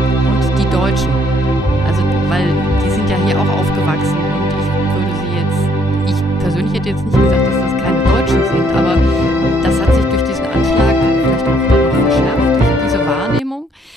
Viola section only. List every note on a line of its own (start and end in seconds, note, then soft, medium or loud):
0.00 1.63 E4 soft
1.68 6.94 D4 soft
7.15 7.36 C4 soft
7.15 7.36 G4 soft
7.83 7.92 C4 soft
7.83 7.91 E4 soft
8.07 8.27 C4 soft
8.07 8.27 G4 medium
8.30 8.38 C4 soft
8.30 8.38 F4 soft
8.52 8.60 C4 soft
8.52 8.60 G4 soft
8.74 8.82 C4 soft
8.74 8.82 E4 soft
8.97 9.18 C4 soft
8.97 9.18 G4 soft
9.21 9.29 C4 soft
9.21 9.29 F4 soft
9.43 9.51 C4 soft
9.43 9.51 G4 soft
9.65 9.73 C4 soft
9.65 9.73 E4 soft
9.87 10.09 C4 soft
9.87 10.08 G4 medium
10.54 10.62 C4 soft
10.54 10.63 E4 soft
10.77 10.99 C4 medium
10.77 10.99 G4 medium
10.99 11.08 C4 soft
10.99 11.07 F4 soft
11.23 11.31 C4 soft
11.23 11.31 G4 soft
11.46 11.54 C4 soft
11.46 11.54 E4 medium
11.69 11.91 C4 soft
11.69 11.91 G4 medium
11.93 12.01 C4 soft
11.93 12.01 F4 soft
12.15 12.24 C4 soft
12.15 12.23 G4 soft
12.38 12.46 C4 soft
12.38 12.46 E4 soft
12.60 12.82 D4 medium
12.60 12.82 A#4 medium
13.30 13.38 D4 soft
13.30 13.38 F4 soft